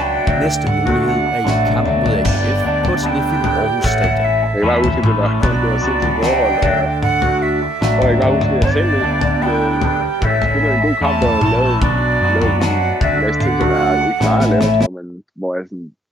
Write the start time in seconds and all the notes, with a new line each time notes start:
Already playing: C#2 B2 F#3 B3 D4 F#4 B4 D5 B5
0.01 G5
0.25 D2 D3 F#3 A3 D4 F#4 A4 A5, kick, floor tom
0.47 muted clean electric guitar stroke
0.67 F#5, mid tom
0.86 A3 D4 F#4, floor tom
1.06 F#5
1.26 muted clean electric guitar stroke
1.44 A1 D3 F#3 A3 D4 F#4, snare
1.67 high tom
1.84 D2 F#3 A3 D4 F#4, mid tom
2.04 A3 D4 F#4, floor tom
2.23 G1 G3 B3 D4 A4 B4 D5 G5, kick, floor tom, splash
2.64 D2 G3 B3 D4 A4
2.83 B3 D4 A4, floor tom
3.03 G3 B3 D4 A4 G5
3.42 G3 B3 D4 A4, floor tom
3.63 muted clean electric guitar stroke
3.82 A1 A2 E3 A3 C#4 A4 C#5 E5, kick
3.86 F#5
4.02 A3 C#4 A4, floor tom
4.24 E5
4.43 muted clean electric guitar stroke
4.62 E2 A2 E3 A3 C#4 A4
4.84 floor tom
5.03 A1 E3 A3 C#4 A4, mid tom
5.22 A3 C#4 A4
5.40 B1 B2 F#3 B3 D4 B4 D5 B5, kick, floor tom
5.44 F#4
5.81 C#2 F#3 B3 D4 F#4
6.02 B3 D4 F#4, floor tom
6.22 B2 F#3 B3 D4 F#4 G5, snare
6.61 D2 D3 F#3 A3 D4 F#4 A4 A5, kick, floor tom
6.82 muted clean electric guitar stroke
7.02 F#5, mid tom
7.22 A3 D4 F#4, floor tom
7.42 E5
7.62 muted clean electric guitar stroke
7.81 A1 D3 F#3 A3 D4 F#4, snare
8.02 floor tom
8.21 D2 F#3 A3 D4 F#4, mid tom
8.41 A3 D4 F#4, mid tom
8.61 G1 G3 B3 D4 A4 B4 D5 G5, kick, floor tom
9.00 D2 G3 B3 D4 A4
9.21 B3 D4 A4, floor tom
9.41 G3 B3 D4 A4 G5
9.81 G3 B3 D4 A4, floor tom
10.02 muted clean electric guitar stroke
10.20 A1 A2 E3 A3 A4 C#5 E5 A5, kick
10.24 C#4 A4
10.42 A3 C#4 A4, floor tom
10.82 muted clean electric guitar stroke
11.01 E2 A2 E3 A3 C#4 A4 A5
11.22 floor tom
11.41 A#1 E3 A3 C#4 A4, mid tom
11.61 A3 C#4 A4
11.80 B1 B2 F#3 B3 D4 B4 D5 F#5 B5, kick, floor tom
11.84 F#4
12.21 F#2 F#3 B3 D4 F#4
12.41 B3 D4 F#4, floor tom
12.60 B2 F#3 B3 D4 F#4 F#5, snare
13.00 D2 D3 A3 D4 F#4 A4 E5 A5, kick, floor tom
13.21 muted clean electric guitar stroke
13.40 F#5, mid tom
13.60 A3 D4 F#4, floor tom
14.01 muted clean electric guitar stroke
14.20 A1 A2 E3 A3 C#4 E4 C#5 E5, snare
14.40 snare
14.60 A1 E3 A3 C#4 E4, snare
14.80 A3 C#4 E4, snare